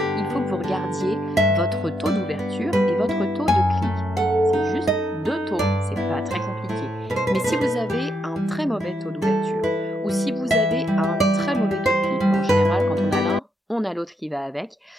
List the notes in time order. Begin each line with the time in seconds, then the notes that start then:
Already playing: G2 D3 B3 G4
0.30 B3
0.64 D3
1.01 D4
1.37 G2 E5
1.72 B3
2.06 G3 D5
2.39 B3
2.73 G3 B4
3.09 E4
3.48 F#2 G#5
3.82 A3
4.17 A4 F#5
4.53 D#4
4.87 A4 D#5
5.25 D#4
5.59 G2 D5
5.96 B3 E4
6.31 A2 C5
6.69 A3 E4
7.10 B2 B4
7.16 C5
7.27 B4
7.35 C5
7.44 A3 D#4 B4
7.52 C5
7.61 B4
7.90 E3 G4
8.36 G3
8.80 E4
9.22 G3 A4
9.63 E4 B4
10.09 G3
10.51 E3 E5
10.71 E4
10.87 G3
11.04 G4
11.20 G3 D5
11.39 E4
11.55 G3
11.71 G4
11.86 C5
12.04 E4
12.20 G3
12.34 G4
12.49 G2 B4
12.65 E4
12.80 B3
12.97 G3
13.12 B3 G4
13.30 E4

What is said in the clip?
Il faut que vous regardiez votre taux d'ouverture et votre taux de clic. C'est juste deux taux, c'est pas très compliqué. Mais si vous avez un très mauvais taux d'ouverture, ou si vous avez un très mauvais taux de clic, en général, quand on a l'un, on a l'autre qui va avec,